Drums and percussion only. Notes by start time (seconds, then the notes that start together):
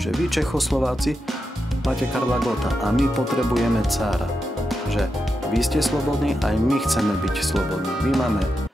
0.00 closed hi-hat
0.14 snare, clap
0.29 closed hi-hat
0.42 kick, closed hi-hat
0.57 closed hi-hat
0.70 kick, closed hi-hat
0.85 closed hi-hat
0.99 kick, closed hi-hat
1.14 closed hi-hat
1.29 snare, clap
1.43 closed hi-hat
1.56 closed hi-hat
1.71 kick, closed hi-hat
1.85 kick, crash
2.00 closed hi-hat
2.13 closed hi-hat
2.28 closed hi-hat
2.42 snare, clap
2.57 closed hi-hat
2.70 kick, closed hi-hat
2.85 closed hi-hat
2.99 kick, closed hi-hat
3.14 closed hi-hat
3.27 closed hi-hat
3.43 closed hi-hat
3.57 snare, clap
3.71 closed hi-hat
3.84 kick, closed hi-hat
3.99 closed hi-hat
4.13 kick, closed hi-hat
4.28 closed hi-hat
4.42 closed hi-hat
4.57 closed hi-hat
4.71 snare, clap
4.86 closed hi-hat
4.99 kick, closed hi-hat
5.14 closed hi-hat
5.28 kick, closed hi-hat
5.43 closed hi-hat
5.56 kick, closed hi-hat
5.72 closed hi-hat
5.86 snare, clap
6.00 closed hi-hat
6.13 closed hi-hat
6.28 closed hi-hat
6.42 kick, closed hi-hat
6.57 closed hi-hat
6.70 closed hi-hat
6.86 closed hi-hat
7.00 snare, clap
7.14 closed hi-hat
7.28 kick, closed hi-hat
7.43 closed hi-hat
7.56 kick, closed hi-hat
7.71 closed hi-hat
7.85 closed hi-hat
8.00 closed hi-hat
8.14 snare, clap
8.28 closed hi-hat
8.41 kick, closed hi-hat
8.57 closed hi-hat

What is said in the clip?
že vy Čechoslováci, máte Karla Gota a my potrebujeme cára. Že vy ste slobodní, aj my chceme byť slobodní. My máme